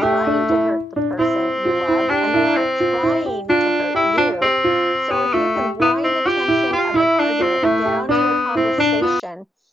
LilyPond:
<<
  \new Staff \with { instrumentName = "Grand piano" } { \time 5/8 \key c \major \tempo 4 = 130 g'8 d'8 e'4 d'8 | e'4 f'8 e'8 g'8 | e'4 f'8 e'8 g'8 | f'4 g'8 f'8 g'8 |
f'4 g'8 f'8 g'8 | e'4 f'8 e'8 g'8 | e'4 f'8 e'8 g'8 | d'4 e'8 d'8 f'8 | }
  \new Staff \with { instrumentName = "Tenor saxophone" } { \time 5/8 \key c \major a4. r4 | c'2 d'8~ | d'8 c'4. r8 | d'4 e'8 d'8 c'8~ |
c'4 b8 a8. r16 | b8 c'8 g'4 f'8 | e'8 d'8 c'8 a8. r16 | b4 c'8 d'8 b8 | }
>>